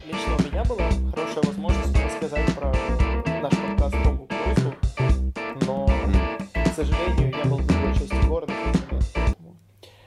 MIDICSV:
0, 0, Header, 1, 5, 480
1, 0, Start_track
1, 0, Tempo, 522648
1, 1795, Time_signature, 4, 2, 24, 8
1, 8571, End_track
2, 0, Start_track
2, 0, Title_t, "Clean electric guitar"
2, 0, Program_c, 0, 27
2, 117, Note_on_c, 0, 58, 78
2, 126, Note_on_c, 0, 64, 73
2, 127, Note_on_c, 0, 69, 81
2, 131, Note_on_c, 0, 74, 94
2, 293, Note_off_c, 0, 58, 0
2, 298, Note_off_c, 0, 64, 0
2, 298, Note_off_c, 0, 69, 0
2, 301, Note_off_c, 0, 74, 0
2, 723, Note_on_c, 0, 74, 81
2, 732, Note_on_c, 0, 69, 83
2, 738, Note_on_c, 0, 64, 78
2, 740, Note_on_c, 0, 58, 65
2, 828, Note_off_c, 0, 58, 0
2, 832, Note_off_c, 0, 64, 0
2, 837, Note_off_c, 0, 69, 0
2, 838, Note_off_c, 0, 74, 0
2, 1069, Note_on_c, 0, 58, 57
2, 1080, Note_on_c, 0, 64, 58
2, 1083, Note_on_c, 0, 69, 60
2, 1086, Note_on_c, 0, 74, 55
2, 1195, Note_off_c, 0, 74, 0
2, 1200, Note_off_c, 0, 69, 0
2, 1209, Note_off_c, 0, 64, 0
2, 1218, Note_off_c, 0, 58, 0
2, 1548, Note_on_c, 0, 58, 60
2, 1557, Note_on_c, 0, 64, 66
2, 1558, Note_on_c, 0, 69, 67
2, 1562, Note_on_c, 0, 74, 72
2, 1675, Note_off_c, 0, 74, 0
2, 1682, Note_off_c, 0, 69, 0
2, 1687, Note_off_c, 0, 64, 0
2, 1697, Note_off_c, 0, 58, 0
2, 1786, Note_on_c, 0, 58, 81
2, 1793, Note_on_c, 0, 64, 79
2, 1798, Note_on_c, 0, 69, 86
2, 1801, Note_on_c, 0, 74, 82
2, 1980, Note_off_c, 0, 58, 0
2, 1983, Note_off_c, 0, 64, 0
2, 1986, Note_off_c, 0, 69, 0
2, 1987, Note_off_c, 0, 74, 0
2, 2165, Note_on_c, 0, 76, 70
2, 2172, Note_on_c, 0, 69, 58
2, 2178, Note_on_c, 0, 64, 58
2, 2181, Note_on_c, 0, 58, 51
2, 2287, Note_off_c, 0, 76, 0
2, 2290, Note_off_c, 0, 69, 0
2, 2294, Note_off_c, 0, 64, 0
2, 2295, Note_off_c, 0, 58, 0
2, 2510, Note_on_c, 0, 58, 87
2, 2513, Note_on_c, 0, 64, 76
2, 2520, Note_on_c, 0, 69, 91
2, 2527, Note_on_c, 0, 74, 86
2, 2639, Note_off_c, 0, 74, 0
2, 2646, Note_off_c, 0, 64, 0
2, 2646, Note_off_c, 0, 69, 0
2, 2691, Note_off_c, 0, 58, 0
2, 2747, Note_on_c, 0, 58, 82
2, 2753, Note_on_c, 0, 64, 76
2, 2758, Note_on_c, 0, 69, 80
2, 2763, Note_on_c, 0, 74, 78
2, 2876, Note_off_c, 0, 74, 0
2, 2881, Note_off_c, 0, 69, 0
2, 2889, Note_off_c, 0, 64, 0
2, 2929, Note_off_c, 0, 58, 0
2, 2986, Note_on_c, 0, 58, 60
2, 2993, Note_on_c, 0, 64, 56
2, 2994, Note_on_c, 0, 69, 61
2, 3000, Note_on_c, 0, 76, 67
2, 3112, Note_off_c, 0, 69, 0
2, 3116, Note_off_c, 0, 76, 0
2, 3119, Note_off_c, 0, 64, 0
2, 3136, Note_off_c, 0, 58, 0
2, 3218, Note_on_c, 0, 58, 94
2, 3228, Note_on_c, 0, 64, 87
2, 3229, Note_on_c, 0, 69, 90
2, 3234, Note_on_c, 0, 74, 87
2, 3405, Note_off_c, 0, 58, 0
2, 3410, Note_off_c, 0, 64, 0
2, 3410, Note_off_c, 0, 69, 0
2, 3412, Note_off_c, 0, 74, 0
2, 3605, Note_on_c, 0, 74, 58
2, 3608, Note_on_c, 0, 69, 60
2, 3616, Note_on_c, 0, 64, 52
2, 3617, Note_on_c, 0, 58, 57
2, 3727, Note_off_c, 0, 74, 0
2, 3729, Note_off_c, 0, 69, 0
2, 3733, Note_off_c, 0, 58, 0
2, 3733, Note_off_c, 0, 64, 0
2, 3951, Note_on_c, 0, 58, 82
2, 3958, Note_on_c, 0, 64, 85
2, 3961, Note_on_c, 0, 69, 86
2, 3968, Note_on_c, 0, 74, 90
2, 4131, Note_off_c, 0, 58, 0
2, 4135, Note_off_c, 0, 64, 0
2, 4136, Note_off_c, 0, 69, 0
2, 4140, Note_off_c, 0, 74, 0
2, 4568, Note_on_c, 0, 74, 83
2, 4574, Note_on_c, 0, 69, 80
2, 4582, Note_on_c, 0, 64, 87
2, 4588, Note_on_c, 0, 58, 72
2, 4671, Note_off_c, 0, 58, 0
2, 4673, Note_off_c, 0, 64, 0
2, 4676, Note_off_c, 0, 69, 0
2, 4680, Note_off_c, 0, 74, 0
2, 4924, Note_on_c, 0, 58, 53
2, 4929, Note_on_c, 0, 64, 52
2, 4934, Note_on_c, 0, 69, 65
2, 4934, Note_on_c, 0, 74, 56
2, 5044, Note_off_c, 0, 74, 0
2, 5053, Note_off_c, 0, 69, 0
2, 5056, Note_off_c, 0, 64, 0
2, 5065, Note_off_c, 0, 58, 0
2, 5405, Note_on_c, 0, 58, 68
2, 5412, Note_on_c, 0, 64, 63
2, 5416, Note_on_c, 0, 69, 57
2, 5419, Note_on_c, 0, 74, 67
2, 5528, Note_off_c, 0, 74, 0
2, 5535, Note_off_c, 0, 69, 0
2, 5543, Note_off_c, 0, 64, 0
2, 5546, Note_off_c, 0, 58, 0
2, 5633, Note_on_c, 0, 58, 80
2, 5638, Note_on_c, 0, 64, 84
2, 5644, Note_on_c, 0, 69, 96
2, 5650, Note_on_c, 0, 74, 88
2, 5812, Note_off_c, 0, 58, 0
2, 5814, Note_off_c, 0, 64, 0
2, 5818, Note_off_c, 0, 69, 0
2, 5821, Note_off_c, 0, 74, 0
2, 6015, Note_on_c, 0, 76, 67
2, 6019, Note_on_c, 0, 69, 59
2, 6023, Note_on_c, 0, 64, 49
2, 6028, Note_on_c, 0, 58, 46
2, 6132, Note_off_c, 0, 76, 0
2, 6134, Note_off_c, 0, 69, 0
2, 6136, Note_off_c, 0, 64, 0
2, 6139, Note_off_c, 0, 58, 0
2, 6356, Note_on_c, 0, 58, 76
2, 6362, Note_on_c, 0, 64, 81
2, 6367, Note_on_c, 0, 69, 81
2, 6372, Note_on_c, 0, 74, 91
2, 6484, Note_off_c, 0, 74, 0
2, 6487, Note_off_c, 0, 69, 0
2, 6493, Note_off_c, 0, 64, 0
2, 6534, Note_off_c, 0, 58, 0
2, 6731, Note_on_c, 0, 74, 82
2, 6739, Note_on_c, 0, 69, 69
2, 6740, Note_on_c, 0, 64, 64
2, 6746, Note_on_c, 0, 58, 66
2, 6825, Note_off_c, 0, 58, 0
2, 6828, Note_off_c, 0, 64, 0
2, 6831, Note_off_c, 0, 69, 0
2, 6836, Note_off_c, 0, 74, 0
2, 7069, Note_on_c, 0, 58, 77
2, 7076, Note_on_c, 0, 64, 85
2, 7080, Note_on_c, 0, 69, 90
2, 7085, Note_on_c, 0, 74, 90
2, 7250, Note_off_c, 0, 58, 0
2, 7253, Note_off_c, 0, 64, 0
2, 7256, Note_off_c, 0, 69, 0
2, 7258, Note_off_c, 0, 74, 0
2, 7444, Note_on_c, 0, 74, 74
2, 7449, Note_on_c, 0, 69, 69
2, 7454, Note_on_c, 0, 64, 58
2, 7460, Note_on_c, 0, 58, 59
2, 7566, Note_off_c, 0, 74, 0
2, 7569, Note_off_c, 0, 69, 0
2, 7571, Note_off_c, 0, 64, 0
2, 7574, Note_off_c, 0, 58, 0
2, 7793, Note_on_c, 0, 58, 80
2, 7801, Note_on_c, 0, 64, 87
2, 7808, Note_on_c, 0, 69, 86
2, 7809, Note_on_c, 0, 74, 87
2, 7971, Note_off_c, 0, 58, 0
2, 7976, Note_off_c, 0, 64, 0
2, 7979, Note_off_c, 0, 69, 0
2, 7980, Note_off_c, 0, 74, 0
2, 8405, Note_on_c, 0, 74, 75
2, 8409, Note_on_c, 0, 69, 81
2, 8414, Note_on_c, 0, 64, 73
2, 8420, Note_on_c, 0, 58, 75
2, 8505, Note_off_c, 0, 58, 0
2, 8509, Note_off_c, 0, 64, 0
2, 8511, Note_off_c, 0, 69, 0
2, 8517, Note_off_c, 0, 74, 0
2, 8571, End_track
3, 0, Start_track
3, 0, Title_t, "Analog synth bass"
3, 0, Program_c, 1, 38
3, 247, Note_on_c, 1, 34, 79
3, 327, Note_off_c, 1, 34, 0
3, 352, Note_on_c, 1, 36, 48
3, 406, Note_off_c, 1, 36, 0
3, 482, Note_on_c, 1, 36, 72
3, 564, Note_off_c, 1, 36, 0
3, 727, Note_on_c, 1, 34, 110
3, 807, Note_off_c, 1, 34, 0
3, 829, Note_on_c, 1, 36, 98
3, 1012, Note_off_c, 1, 36, 0
3, 1550, Note_on_c, 1, 36, 102
3, 1653, Note_off_c, 1, 36, 0
3, 1693, Note_on_c, 1, 37, 100
3, 1771, Note_off_c, 1, 37, 0
3, 1794, Note_on_c, 1, 36, 108
3, 1896, Note_off_c, 1, 36, 0
3, 2171, Note_on_c, 1, 34, 77
3, 2250, Note_off_c, 1, 34, 0
3, 2279, Note_on_c, 1, 36, 50
3, 2332, Note_off_c, 1, 36, 0
3, 2421, Note_on_c, 1, 36, 80
3, 2496, Note_off_c, 1, 36, 0
3, 2649, Note_on_c, 1, 34, 105
3, 2729, Note_off_c, 1, 34, 0
3, 2754, Note_on_c, 1, 36, 82
3, 2935, Note_off_c, 1, 36, 0
3, 3473, Note_on_c, 1, 36, 106
3, 3575, Note_off_c, 1, 36, 0
3, 3613, Note_on_c, 1, 37, 99
3, 3691, Note_off_c, 1, 37, 0
3, 3716, Note_on_c, 1, 36, 119
3, 3817, Note_off_c, 1, 36, 0
3, 4092, Note_on_c, 1, 36, 83
3, 4171, Note_off_c, 1, 36, 0
3, 4199, Note_on_c, 1, 48, 105
3, 4299, Note_off_c, 1, 48, 0
3, 4440, Note_on_c, 1, 48, 49
3, 4492, Note_off_c, 1, 48, 0
3, 4589, Note_on_c, 1, 48, 95
3, 4661, Note_off_c, 1, 48, 0
3, 4678, Note_on_c, 1, 36, 98
3, 4858, Note_off_c, 1, 36, 0
3, 5396, Note_on_c, 1, 36, 94
3, 5497, Note_off_c, 1, 36, 0
3, 5542, Note_on_c, 1, 37, 91
3, 5617, Note_off_c, 1, 37, 0
3, 5638, Note_on_c, 1, 36, 115
3, 5738, Note_off_c, 1, 36, 0
3, 6024, Note_on_c, 1, 34, 97
3, 6098, Note_off_c, 1, 34, 0
3, 6121, Note_on_c, 1, 36, 47
3, 6173, Note_off_c, 1, 36, 0
3, 6262, Note_on_c, 1, 36, 74
3, 6337, Note_off_c, 1, 36, 0
3, 6494, Note_on_c, 1, 36, 84
3, 6572, Note_off_c, 1, 36, 0
3, 6591, Note_on_c, 1, 48, 102
3, 6694, Note_off_c, 1, 48, 0
3, 6841, Note_on_c, 1, 48, 93
3, 6940, Note_off_c, 1, 48, 0
3, 6968, Note_on_c, 1, 36, 76
3, 7048, Note_off_c, 1, 36, 0
3, 7078, Note_on_c, 1, 40, 93
3, 7178, Note_off_c, 1, 40, 0
3, 7220, Note_on_c, 1, 36, 101
3, 7295, Note_off_c, 1, 36, 0
3, 7461, Note_on_c, 1, 36, 100
3, 7536, Note_off_c, 1, 36, 0
3, 7552, Note_on_c, 1, 36, 117
3, 7654, Note_off_c, 1, 36, 0
3, 7948, Note_on_c, 1, 34, 78
3, 8020, Note_off_c, 1, 34, 0
3, 8055, Note_on_c, 1, 36, 53
3, 8104, Note_off_c, 1, 36, 0
3, 8187, Note_on_c, 1, 36, 83
3, 8259, Note_off_c, 1, 36, 0
3, 8416, Note_on_c, 1, 34, 103
3, 8493, Note_off_c, 1, 34, 0
3, 8512, Note_on_c, 1, 36, 86
3, 8571, Note_off_c, 1, 36, 0
3, 8571, End_track
4, 0, Start_track
4, 0, Title_t, "Muted clean electric guitar strokes"
4, 358, Note_on_c, 9, 29, 32
4, 450, Note_off_c, 9, 29, 0
4, 485, Note_on_c, 9, 29, 50
4, 577, Note_off_c, 9, 29, 0
4, 839, Note_on_c, 9, 29, 35
4, 931, Note_off_c, 9, 29, 0
4, 1206, Note_on_c, 9, 29, 48
4, 1298, Note_off_c, 9, 29, 0
4, 1317, Note_on_c, 9, 29, 43
4, 1408, Note_off_c, 9, 29, 0
4, 1686, Note_on_c, 9, 29, 40
4, 1778, Note_off_c, 9, 29, 0
4, 2031, Note_on_c, 9, 29, 42
4, 2123, Note_off_c, 9, 29, 0
4, 2408, Note_on_c, 9, 29, 44
4, 2500, Note_off_c, 9, 29, 0
4, 2650, Note_on_c, 9, 29, 47
4, 2742, Note_off_c, 9, 29, 0
4, 2887, Note_on_c, 9, 29, 36
4, 2979, Note_off_c, 9, 29, 0
4, 3120, Note_on_c, 9, 29, 41
4, 3212, Note_off_c, 9, 29, 0
4, 3464, Note_on_c, 9, 29, 37
4, 3556, Note_off_c, 9, 29, 0
4, 4198, Note_on_c, 9, 29, 40
4, 4290, Note_off_c, 9, 29, 0
4, 4335, Note_on_c, 9, 29, 52
4, 4427, Note_off_c, 9, 29, 0
4, 4682, Note_on_c, 9, 29, 34
4, 4774, Note_off_c, 9, 29, 0
4, 5055, Note_on_c, 9, 29, 42
4, 5147, Note_off_c, 9, 29, 0
4, 5167, Note_on_c, 9, 29, 43
4, 5259, Note_off_c, 9, 29, 0
4, 5539, Note_on_c, 9, 29, 47
4, 5631, Note_off_c, 9, 29, 0
4, 5879, Note_on_c, 9, 29, 42
4, 5970, Note_off_c, 9, 29, 0
4, 6254, Note_on_c, 9, 29, 45
4, 6346, Note_off_c, 9, 29, 0
4, 6495, Note_on_c, 9, 29, 54
4, 6587, Note_off_c, 9, 29, 0
4, 6593, Note_on_c, 9, 29, 51
4, 6684, Note_off_c, 9, 29, 0
4, 6836, Note_on_c, 9, 29, 37
4, 6928, Note_off_c, 9, 29, 0
4, 6967, Note_on_c, 9, 29, 47
4, 7059, Note_off_c, 9, 29, 0
4, 7315, Note_on_c, 9, 29, 38
4, 7407, Note_off_c, 9, 29, 0
4, 8035, Note_on_c, 9, 29, 43
4, 8127, Note_off_c, 9, 29, 0
4, 8167, Note_on_c, 9, 29, 49
4, 8259, Note_off_c, 9, 29, 0
4, 8571, End_track
5, 0, Start_track
5, 0, Title_t, "Drums"
5, 116, Note_on_c, 9, 62, 60
5, 120, Note_on_c, 9, 46, 66
5, 208, Note_off_c, 9, 62, 0
5, 212, Note_off_c, 9, 46, 0
5, 356, Note_on_c, 9, 63, 88
5, 363, Note_on_c, 9, 42, 77
5, 364, Note_on_c, 9, 38, 116
5, 364, Note_on_c, 9, 39, 94
5, 448, Note_off_c, 9, 63, 0
5, 454, Note_off_c, 9, 42, 0
5, 456, Note_off_c, 9, 38, 0
5, 456, Note_off_c, 9, 39, 0
5, 594, Note_on_c, 9, 36, 81
5, 596, Note_on_c, 9, 46, 80
5, 686, Note_off_c, 9, 36, 0
5, 688, Note_off_c, 9, 46, 0
5, 833, Note_on_c, 9, 36, 81
5, 835, Note_on_c, 9, 42, 85
5, 838, Note_on_c, 9, 62, 43
5, 925, Note_off_c, 9, 36, 0
5, 927, Note_off_c, 9, 42, 0
5, 930, Note_off_c, 9, 62, 0
5, 1075, Note_on_c, 9, 42, 72
5, 1167, Note_off_c, 9, 42, 0
5, 1316, Note_on_c, 9, 38, 114
5, 1316, Note_on_c, 9, 39, 82
5, 1316, Note_on_c, 9, 42, 92
5, 1317, Note_on_c, 9, 63, 79
5, 1408, Note_off_c, 9, 38, 0
5, 1408, Note_off_c, 9, 39, 0
5, 1408, Note_off_c, 9, 42, 0
5, 1409, Note_off_c, 9, 63, 0
5, 1448, Note_on_c, 9, 63, 68
5, 1540, Note_off_c, 9, 63, 0
5, 1552, Note_on_c, 9, 36, 90
5, 1559, Note_on_c, 9, 46, 66
5, 1644, Note_off_c, 9, 36, 0
5, 1651, Note_off_c, 9, 46, 0
5, 1794, Note_on_c, 9, 36, 100
5, 1794, Note_on_c, 9, 42, 94
5, 1886, Note_off_c, 9, 36, 0
5, 1886, Note_off_c, 9, 42, 0
5, 2036, Note_on_c, 9, 46, 67
5, 2039, Note_on_c, 9, 62, 53
5, 2128, Note_off_c, 9, 46, 0
5, 2131, Note_off_c, 9, 62, 0
5, 2277, Note_on_c, 9, 42, 85
5, 2278, Note_on_c, 9, 38, 108
5, 2278, Note_on_c, 9, 39, 81
5, 2278, Note_on_c, 9, 63, 93
5, 2368, Note_off_c, 9, 42, 0
5, 2370, Note_off_c, 9, 38, 0
5, 2370, Note_off_c, 9, 39, 0
5, 2370, Note_off_c, 9, 63, 0
5, 2514, Note_on_c, 9, 36, 79
5, 2517, Note_on_c, 9, 46, 83
5, 2606, Note_off_c, 9, 36, 0
5, 2609, Note_off_c, 9, 46, 0
5, 2755, Note_on_c, 9, 36, 83
5, 2755, Note_on_c, 9, 42, 83
5, 2762, Note_on_c, 9, 62, 48
5, 2847, Note_off_c, 9, 36, 0
5, 2847, Note_off_c, 9, 42, 0
5, 2854, Note_off_c, 9, 62, 0
5, 2997, Note_on_c, 9, 42, 70
5, 3001, Note_on_c, 9, 64, 87
5, 3089, Note_off_c, 9, 42, 0
5, 3093, Note_off_c, 9, 64, 0
5, 3236, Note_on_c, 9, 38, 120
5, 3236, Note_on_c, 9, 39, 87
5, 3236, Note_on_c, 9, 42, 101
5, 3243, Note_on_c, 9, 63, 77
5, 3328, Note_off_c, 9, 38, 0
5, 3328, Note_off_c, 9, 39, 0
5, 3328, Note_off_c, 9, 42, 0
5, 3334, Note_off_c, 9, 63, 0
5, 3378, Note_on_c, 9, 63, 73
5, 3470, Note_off_c, 9, 63, 0
5, 3475, Note_on_c, 9, 36, 94
5, 3478, Note_on_c, 9, 46, 71
5, 3567, Note_off_c, 9, 36, 0
5, 3570, Note_off_c, 9, 46, 0
5, 3714, Note_on_c, 9, 42, 82
5, 3716, Note_on_c, 9, 36, 106
5, 3805, Note_off_c, 9, 42, 0
5, 3808, Note_off_c, 9, 36, 0
5, 3958, Note_on_c, 9, 46, 70
5, 3964, Note_on_c, 9, 62, 58
5, 4049, Note_off_c, 9, 46, 0
5, 4056, Note_off_c, 9, 62, 0
5, 4198, Note_on_c, 9, 42, 85
5, 4199, Note_on_c, 9, 38, 102
5, 4199, Note_on_c, 9, 39, 90
5, 4206, Note_on_c, 9, 63, 97
5, 4290, Note_off_c, 9, 42, 0
5, 4291, Note_off_c, 9, 38, 0
5, 4291, Note_off_c, 9, 39, 0
5, 4298, Note_off_c, 9, 63, 0
5, 4438, Note_on_c, 9, 36, 87
5, 4442, Note_on_c, 9, 46, 89
5, 4530, Note_off_c, 9, 36, 0
5, 4534, Note_off_c, 9, 46, 0
5, 4678, Note_on_c, 9, 36, 86
5, 4681, Note_on_c, 9, 42, 78
5, 4686, Note_on_c, 9, 62, 42
5, 4769, Note_off_c, 9, 36, 0
5, 4773, Note_off_c, 9, 42, 0
5, 4778, Note_off_c, 9, 62, 0
5, 4919, Note_on_c, 9, 42, 74
5, 5011, Note_off_c, 9, 42, 0
5, 5160, Note_on_c, 9, 38, 103
5, 5160, Note_on_c, 9, 39, 86
5, 5160, Note_on_c, 9, 42, 92
5, 5164, Note_on_c, 9, 63, 75
5, 5252, Note_off_c, 9, 38, 0
5, 5252, Note_off_c, 9, 39, 0
5, 5252, Note_off_c, 9, 42, 0
5, 5256, Note_off_c, 9, 63, 0
5, 5298, Note_on_c, 9, 63, 71
5, 5390, Note_off_c, 9, 63, 0
5, 5395, Note_on_c, 9, 36, 102
5, 5397, Note_on_c, 9, 46, 72
5, 5487, Note_off_c, 9, 36, 0
5, 5489, Note_off_c, 9, 46, 0
5, 5635, Note_on_c, 9, 42, 91
5, 5636, Note_on_c, 9, 36, 102
5, 5643, Note_on_c, 9, 62, 38
5, 5727, Note_off_c, 9, 42, 0
5, 5728, Note_off_c, 9, 36, 0
5, 5735, Note_off_c, 9, 62, 0
5, 5873, Note_on_c, 9, 62, 54
5, 5877, Note_on_c, 9, 46, 64
5, 5965, Note_off_c, 9, 62, 0
5, 5969, Note_off_c, 9, 46, 0
5, 6115, Note_on_c, 9, 42, 82
5, 6116, Note_on_c, 9, 63, 83
5, 6117, Note_on_c, 9, 38, 112
5, 6117, Note_on_c, 9, 39, 97
5, 6207, Note_off_c, 9, 42, 0
5, 6207, Note_off_c, 9, 63, 0
5, 6208, Note_off_c, 9, 38, 0
5, 6208, Note_off_c, 9, 39, 0
5, 6355, Note_on_c, 9, 36, 93
5, 6358, Note_on_c, 9, 46, 85
5, 6446, Note_off_c, 9, 36, 0
5, 6450, Note_off_c, 9, 46, 0
5, 6591, Note_on_c, 9, 42, 81
5, 6594, Note_on_c, 9, 36, 85
5, 6595, Note_on_c, 9, 62, 49
5, 6595, Note_on_c, 9, 64, 55
5, 6683, Note_off_c, 9, 42, 0
5, 6685, Note_off_c, 9, 36, 0
5, 6687, Note_off_c, 9, 62, 0
5, 6687, Note_off_c, 9, 64, 0
5, 6830, Note_on_c, 9, 46, 62
5, 6834, Note_on_c, 9, 64, 85
5, 6921, Note_off_c, 9, 46, 0
5, 6926, Note_off_c, 9, 64, 0
5, 7070, Note_on_c, 9, 38, 109
5, 7070, Note_on_c, 9, 39, 90
5, 7070, Note_on_c, 9, 42, 96
5, 7073, Note_on_c, 9, 63, 77
5, 7162, Note_off_c, 9, 38, 0
5, 7162, Note_off_c, 9, 39, 0
5, 7162, Note_off_c, 9, 42, 0
5, 7164, Note_off_c, 9, 63, 0
5, 7205, Note_on_c, 9, 63, 70
5, 7297, Note_off_c, 9, 63, 0
5, 7313, Note_on_c, 9, 36, 97
5, 7316, Note_on_c, 9, 46, 66
5, 7404, Note_off_c, 9, 36, 0
5, 7408, Note_off_c, 9, 46, 0
5, 7549, Note_on_c, 9, 62, 37
5, 7550, Note_on_c, 9, 42, 89
5, 7553, Note_on_c, 9, 36, 115
5, 7641, Note_off_c, 9, 62, 0
5, 7642, Note_off_c, 9, 42, 0
5, 7645, Note_off_c, 9, 36, 0
5, 7792, Note_on_c, 9, 62, 64
5, 7795, Note_on_c, 9, 46, 71
5, 7883, Note_off_c, 9, 62, 0
5, 7886, Note_off_c, 9, 46, 0
5, 8029, Note_on_c, 9, 63, 93
5, 8031, Note_on_c, 9, 42, 90
5, 8032, Note_on_c, 9, 38, 102
5, 8032, Note_on_c, 9, 39, 82
5, 8121, Note_off_c, 9, 63, 0
5, 8123, Note_off_c, 9, 42, 0
5, 8124, Note_off_c, 9, 38, 0
5, 8124, Note_off_c, 9, 39, 0
5, 8272, Note_on_c, 9, 36, 80
5, 8276, Note_on_c, 9, 46, 81
5, 8364, Note_off_c, 9, 36, 0
5, 8368, Note_off_c, 9, 46, 0
5, 8512, Note_on_c, 9, 62, 47
5, 8513, Note_on_c, 9, 36, 74
5, 8514, Note_on_c, 9, 42, 81
5, 8571, Note_off_c, 9, 36, 0
5, 8571, Note_off_c, 9, 42, 0
5, 8571, Note_off_c, 9, 62, 0
5, 8571, End_track
0, 0, End_of_file